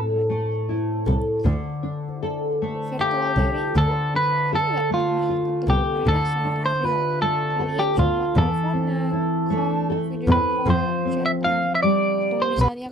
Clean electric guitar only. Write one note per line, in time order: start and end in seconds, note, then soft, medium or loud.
3.01 3.77 G4 medium
3.78 4.16 A4 medium
4.16 4.51 B4 medium
4.55 4.90 A4 medium
4.94 5.69 F4 medium
5.70 6.08 G4 medium
6.08 6.65 A4 medium
6.66 6.85 C5 medium
6.85 7.21 B4 medium
7.22 7.81 A4 medium
7.79 7.97 G4 medium
7.99 8.38 F4 medium
8.38 9.87 A4 medium
10.32 10.69 B4 medium
10.70 11.25 C5 medium
11.26 11.31 E5 medium
11.44 11.75 F5 medium
11.75 11.82 E5 medium
11.83 12.41 D5 medium
12.42 12.60 C5 medium
12.61 12.69 B4 medium